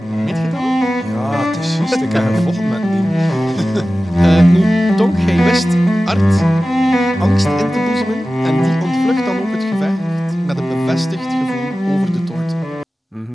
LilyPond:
\new Staff \with { instrumentName = "Cello" } { \clef bass \time 4/4 \key g \mixolydian \tempo 4 = 57 a,16 e16 c'16 b16 a,16 d'16 e16 c'16 a,16 f16 a16 g16 e16 c16 a,16 g,16 | \key c \major f,16 f16 a16 g16 f,16 b16 f16 a16 g,16 e16 c'16 b16 g,16 d16 b16 a16 | c16 e16 c'16 b16 a16 g16 e16 f16 c16 e16 c'16 b16 g16 f16 e16 d16 | }